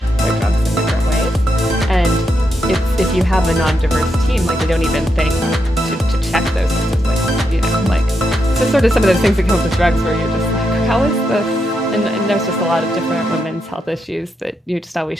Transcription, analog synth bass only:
0.00 0.16 A1 loud
0.19 0.40 A1 loud
0.42 0.75 A1 loud
0.77 1.09 A1 loud
1.12 1.44 A1 loud
1.47 1.68 A1 loud
1.70 2.02 A1 loud
2.05 2.26 A1 loud
2.28 2.61 E1 loud
2.63 2.96 E1 loud
2.98 3.30 E1 medium
3.33 3.54 E1 loud
3.56 3.88 E1 loud
3.91 4.12 E1 loud
4.14 4.47 E1 loud
4.49 4.81 E1 loud
4.84 5.16 E1 medium
5.19 5.40 E1 loud
5.42 5.75 E2 medium
5.77 5.98 E2 loud
6.00 6.33 A1 loud
6.35 6.68 A1 loud
6.70 7.02 A1 loud
7.05 7.26 A1 loud
7.28 7.61 A1 loud
7.63 7.84 A1 loud
7.86 8.19 A1 loud
8.21 8.54 A1 loud
8.56 8.88 A1 loud
8.91 9.12 A1 loud
9.14 9.47 A1 medium
9.49 9.70 A1 loud
9.72 11.08 A1 loud

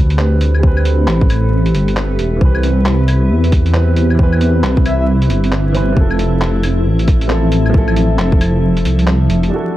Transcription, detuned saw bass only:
0.00 1.07 D2 loud
1.08 1.73 A1 medium
1.75 2.18 G1 medium
2.19 2.40 E1 medium
2.41 3.32 C2 medium
3.30 4.62 E2 medium
4.63 5.29 C2 medium
5.30 5.96 G1 medium
5.97 6.87 F1 loud
6.86 8.18 A1 loud
8.19 8.84 F1 medium
8.85 9.29 C2 medium
9.30 9.51 F1 loud

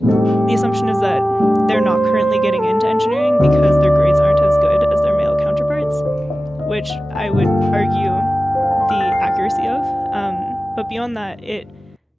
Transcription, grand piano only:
0.03 3.38 A2 soft
0.03 1.38 G3 soft
0.03 3.39 C4 soft
0.07 3.39 D#4 soft
0.07 3.40 A4 medium
1.40 3.39 G3 soft
1.40 3.39 A3 soft
1.40 3.39 D4 soft
1.40 3.40 G4 soft
3.39 7.40 D2 soft
3.39 7.34 D3 soft
3.39 7.40 C4 soft
3.39 7.41 D#4 soft
3.39 7.41 F#4 medium
5.82 6.12 A4 soft
6.05 6.41 C5 soft
6.30 6.80 D5 soft
6.59 7.05 D#5 soft
6.90 7.22 F#5 soft
7.15 7.53 A5 soft
7.33 10.89 G2 soft
7.33 10.92 D3 soft
7.38 10.94 A#3 soft
7.38 10.98 F4 soft
7.45 11.01 A4 medium
8.55 11.96 C5 soft
8.63 11.96 F5 soft
8.71 11.96 A5 soft
8.80 11.96 C6 soft
8.90 11.96 F6 soft
9.01 11.96 A6 soft
9.12 11.96 C7 soft

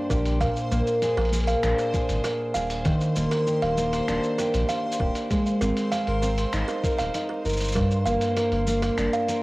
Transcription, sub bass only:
0.10 0.48 A#1 loud
0.71 0.82 A#1 medium
1.17 1.55 A#1 loud
1.63 1.73 A#1 medium
2.09 2.19 G#1 loud
2.55 2.93 D#1 loud
3.17 3.27 D#1 medium
3.62 4.00 D#1 medium
4.08 4.18 D#1 medium
4.54 4.64 A#1 medium
5.00 5.10 D#1 medium
5.61 5.71 G#1 loud
6.07 6.45 G#1 loud
6.53 6.63 G#1 medium
6.99 7.09 D#1 loud
7.45 7.82 G1 medium
8.06 8.16 G1 medium
8.52 8.89 G1 loud
8.98 9.08 G1 medium

